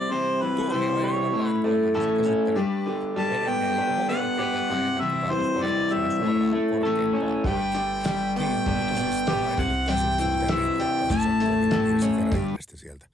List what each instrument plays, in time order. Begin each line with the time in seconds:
Already playing: clean electric guitar C3, steel-string acoustic guitar G3 C4 E4 C5, harmonica D5
0.11 clean electric guitar C3, steel-string acoustic guitar C3 E3 G3 C4 E4 C5, harmonica C5
0.42 clean electric guitar E3, steel-string acoustic guitar G3 C4 E4, harmonica B4
0.72 steel-string acoustic guitar C3 E3 G3 E4, clean electric guitar E3, harmonica C5
1.03 clean electric guitar G3, harmonica C#5
1.33 clean electric guitar A2, steel-string acoustic guitar A3 C#4 E4 C#5
1.48 harmonica B4
1.64 clean electric guitar A3, steel-string acoustic guitar A3 C#4 E4 C#5
1.94 steel-string acoustic guitar A2 E3 A3 C#4 E4 C#5, clean electric guitar A4
2.25 steel-string acoustic guitar A3 C#4 E4 C#5, clean electric guitar C#4
2.56 clean electric guitar G2, steel-string acoustic guitar G3 D4 G4 B4
2.86 clean electric guitar D3, steel-string acoustic guitar D4 G4 B4
3.16 clean electric guitar G3, steel-string acoustic guitar G3 D4 G4 B4, harmonica A5
3.47 clean electric guitar B3, harmonica G5
3.78 steel-string acoustic guitar G3 D4 G4 B4, clean electric guitar D4
4.08 clean electric guitar B3, steel-string acoustic guitar D4 G4 B4, harmonica F#5
4.39 steel-string acoustic guitar G3 D4 G4 B4, clean electric guitar G4
4.70 clean electric guitar C3, steel-string acoustic guitar G3 C4 E4 C5
5.00 clean electric guitar C3, steel-string acoustic guitar C3 E3 G3 C4 E4 C5, harmonica E5
5.30 clean electric guitar E3, steel-string acoustic guitar C4 E4 C5, harmonica C5
5.34 steel-string acoustic guitar G3
5.61 steel-string acoustic guitar C3 E3 G3 C4 E4 C5, clean electric guitar E3, harmonica D5
5.91 clean electric guitar G3, harmonica E5
6.22 clean electric guitar A2, steel-string acoustic guitar A3 C#4 E4 C#5
6.52 clean electric guitar A3, steel-string acoustic guitar A3 C#4 E4 C#5
6.83 steel-string acoustic guitar A2 E3 A3 C#4 E4 C#5, clean electric guitar A4
7.13 clean electric guitar C#4, steel-string acoustic guitar C#4 E4 C#5
7.18 steel-string acoustic guitar A3
7.44 upright bass G1, clean electric guitar G2, steel-string acoustic guitar G3 D4 G4 B4, harmonica G5, kick, closed hi-hat
7.75 clean electric guitar D3, steel-string acoustic guitar D4 G4 B4, closed hi-hat
8.05 steel-string acoustic guitar G3 D4 G4 B4, clean electric guitar G3, snare, closed hi-hat
8.36 clean electric guitar B3, harmonica G5, closed hi-hat
8.65 upright bass G1, steel-string acoustic guitar G3 D4 G4 B4, clean electric guitar D4, kick, closed hi-hat
8.96 clean electric guitar B3, steel-string acoustic guitar D4 G4 B4, closed hi-hat
9.27 steel-string acoustic guitar G3 D4 G4 B4, clean electric guitar G4, snare, closed hi-hat
9.56 upright bass C2, clean electric guitar C3, steel-string acoustic guitar G3 C4 E4 C5, harmonica F#5, kick, closed hi-hat
9.88 steel-string acoustic guitar C3 E3 G3 C4 E4 C5, clean electric guitar C3, harmonica G5, closed hi-hat
10.18 clean electric guitar E3, steel-string acoustic guitar G3 C4 E4 C5, harmonica G5, closed hi-hat
10.48 steel-string acoustic guitar C3 E3 G3 C4 E4 C5, clean electric guitar E3, harmonica E5, snare, closed hi-hat
10.80 clean electric guitar G3, harmonica G5, closed hi-hat
11.10 upright bass A1, clean electric guitar A2, steel-string acoustic guitar A3 C#4 E4 C#5, harmonica A5, kick, closed hi-hat
11.40 clean electric guitar A3, steel-string acoustic guitar A3 C#4 E4 C#5, closed hi-hat
11.71 steel-string acoustic guitar A2 E3 A3 C#4 E4 C#5, clean electric guitar A4, snare, closed hi-hat
12.02 steel-string acoustic guitar A3 C#4 E4 C#5, clean electric guitar C#4, closed hi-hat
12.32 upright bass G1, clean electric guitar G2, steel-string acoustic guitar G3 D4 G4 B4, kick, closed hi-hat